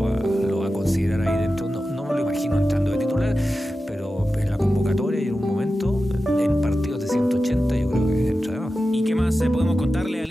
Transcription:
0.00 0.17 B1 medium
0.00 0.21 A3 medium
0.00 0.87 B3 medium
0.00 0.87 D4 medium
0.00 0.26 A4 medium
0.00 0.87 B4 medium
0.00 0.86 D5 loud
0.23 0.82 G3 medium
0.23 0.80 G4 medium
0.85 1.54 F#1 loud
0.85 2.06 F#3 medium
0.85 2.06 C4 medium
0.85 1.27 E4 medium
1.26 2.07 E4 medium
1.26 2.12 E5 loud
2.10 2.49 D4 medium
2.10 2.48 D5 medium
2.51 2.86 G1 medium
2.51 2.91 D4 medium
2.51 2.90 D5 medium
2.93 4.15 C4 medium
2.93 4.14 C5 medium
2.93 muted fingered electric bass stroke soft
3.16 3.50 A1 medium
4.18 4.53 G#1 medium
4.59 4.94 G1 loud
4.59 5.40 G3 medium
4.59 5.17 A3 medium
4.59 5.17 B3 medium
4.59 5.17 F#4 medium
4.59 5.39 G4 loud
5.43 6.23 G3 medium
5.43 6.29 G4 medium
5.85 6.19 B1 medium
6.26 7.07 D4 medium
6.26 7.12 D5 loud
6.26 muted fingered electric bass stroke soft
6.49 6.84 D2 medium
7.09 7.71 B3 medium
7.09 7.70 B4 loud
7.52 7.86 C2 medium
7.93 8.28 B1 loud
7.93 8.73 A3 medium
7.93 9.60 C4 medium
7.93 9.60 D#4 medium
7.93 8.75 A4 loud
8.76 9.37 A3 medium
8.76 9.42 A4 medium
9.18 9.53 D#2 medium
9.40 10.25 B3 medium
9.40 10.25 B4 medium
9.60 9.79 F#2 loud
9.60 9.98 A3 soft
9.60 9.98 C4 soft
9.60 9.98 D#4 medium
9.83 9.98 C2 medium

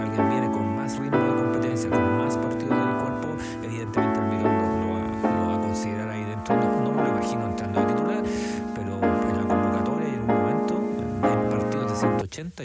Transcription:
0.00 0.18 A3 medium
0.00 0.18 C#4 medium
0.00 0.19 E4 medium
0.00 0.19 G4 medium
0.00 0.19 A4 medium
0.18 1.13 A3 medium
0.18 1.13 C#4 medium
0.18 1.12 E4 medium
0.18 1.12 G4 medium
0.18 1.14 A4 loud
1.12 1.76 A2 loud
1.12 1.76 B3 medium
1.12 1.76 D4 medium
1.12 1.76 E4 medium
1.12 1.77 G4 medium
1.12 1.77 B4 loud
1.92 2.52 A2 medium
1.92 2.52 B3 medium
1.92 2.52 D4 medium
1.92 2.52 E4 medium
1.92 2.52 G4 medium
1.92 2.52 B4 loud
2.70 3.67 A2 medium
2.70 3.67 B3 medium
2.70 3.67 D4 medium
2.70 3.67 E4 medium
2.70 3.67 G4 medium
2.70 3.67 B4 medium
3.97 4.33 A3 medium
3.97 4.33 C#4 medium
3.97 4.33 E4 medium
3.97 4.33 F#4 medium
3.97 4.33 A4 loud
4.44 5.04 A3 medium
4.44 5.05 C#4 medium
4.44 5.05 E4 medium
4.44 5.05 F#4 medium
4.44 5.05 A4 medium
5.23 6.19 A3 medium
5.23 6.20 C4 medium
5.23 6.20 D#4 medium
5.23 6.20 F4 medium
5.23 6.20 A4 medium
6.50 6.86 G#3 medium
6.50 6.86 A#3 medium
6.50 6.86 D4 medium
6.50 6.86 F4 medium
6.50 6.86 G#4 loud
6.97 7.57 G#3 medium
6.97 7.57 A#3 medium
6.97 7.57 D4 medium
6.97 7.58 F4 medium
6.97 7.58 G#4 medium
7.76 8.72 G#3 medium
7.76 8.72 A#3 medium
7.76 8.72 D4 medium
7.76 8.73 F4 medium
7.76 8.73 G#4 medium
9.02 9.38 G#3 medium
9.02 9.38 A#3 medium
9.02 9.39 D4 medium
9.02 9.39 F4 medium
9.02 9.39 G#4 loud
9.49 10.10 G#3 medium
9.49 10.10 A#3 medium
9.49 10.10 D4 medium
9.49 10.10 F4 medium
9.49 10.10 G#4 loud
10.28 11.22 G#3 medium
10.28 11.23 A#3 medium
10.28 11.24 D4 medium
10.28 11.23 F4 medium
10.28 11.23 G#4 medium
11.23 11.86 A#2 medium
11.23 11.87 G#3 medium
11.23 11.87 C4 medium
11.23 11.87 D#4 medium
11.23 11.87 F4 medium
11.23 11.87 G#4 loud
12.02 12.21 A#2 medium
12.02 12.21 G#3 medium
12.02 12.21 C4 medium
12.02 12.21 D#4 medium
12.02 12.21 F4 medium
12.02 12.21 G#4 medium

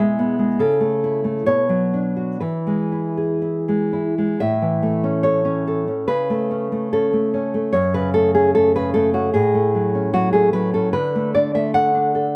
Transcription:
0.00 0.57 B2 medium
0.00 0.38 G#3 medium
0.00 0.60 E4 medium
0.00 0.60 G#4 medium
0.00 0.56 E5 loud
0.19 0.60 B3 medium
0.39 0.60 G#3 soft
0.59 1.44 C#3 medium
0.59 1.43 A4 medium
0.80 1.23 A3 medium
1.04 1.46 E4 medium
1.24 1.47 A3 soft
1.46 2.39 B2 medium
1.46 2.37 C#5 medium
1.69 2.41 F#3 medium
1.94 2.42 D4 soft
2.16 2.41 F#4 soft
2.40 4.36 E3 medium
2.40 3.88 B4 medium
2.67 3.67 G#3 soft
2.92 3.41 E4 soft
3.17 4.40 G#4 soft
3.42 3.92 E4 soft
3.68 4.17 G#3 soft
3.93 4.40 E4 soft
4.18 4.40 G#3 soft
4.40 6.04 A2 medium
4.40 5.21 E5 medium
4.62 5.86 E3 medium
4.83 6.07 A3 medium
5.04 5.44 C#4 medium
5.23 5.66 A4 medium
5.23 6.04 C#5 medium
5.45 5.86 C#4 medium
5.67 6.08 A4 medium
5.88 6.08 C#4 soft
6.08 7.70 C#3 medium
6.08 6.89 B4 medium
6.30 6.71 A3 soft
6.51 6.91 C#4 soft
6.72 7.12 A3 soft
6.93 7.33 C#4 medium
6.93 7.71 A4 medium
7.13 7.53 A3 medium
7.34 7.74 C#4 medium
7.54 7.74 A3 soft
7.73 9.29 F#2 medium
7.73 7.93 C#5 medium
7.94 8.74 C#3 medium
7.94 8.13 B4 medium
8.14 8.54 A3 soft
8.14 8.34 A4 medium
8.35 9.12 C#4 medium
8.35 8.54 G#4 medium
8.55 8.94 A3 medium
8.55 8.74 A4 medium
8.75 9.34 C#3 medium
8.75 8.93 B4 medium
8.94 9.34 A3 medium
8.94 9.14 A4 medium
9.14 9.33 C#4 soft
9.14 9.33 F#4 medium
9.34 10.90 A2 medium
9.34 10.11 G#4 medium
9.55 10.32 A3 medium
9.75 10.12 F#3 soft
9.95 10.73 C#4 soft
10.13 10.52 F#3 medium
10.13 10.32 F#4 medium
10.33 10.93 A3 soft
10.33 10.53 G#4 medium
10.53 10.94 F#3 medium
10.53 10.73 B4 medium
10.74 10.94 C#4 soft
10.74 10.93 A4 medium
10.93 12.35 D3 medium
10.93 11.32 B4 medium
11.15 11.53 A3 medium
11.35 11.93 D4 soft
11.35 11.55 D5 medium
11.55 12.35 A3 medium
11.55 11.74 E5 medium
11.74 12.14 A4 medium
11.74 12.35 F#5 medium
11.95 12.34 D4 soft
12.15 12.35 A4 medium

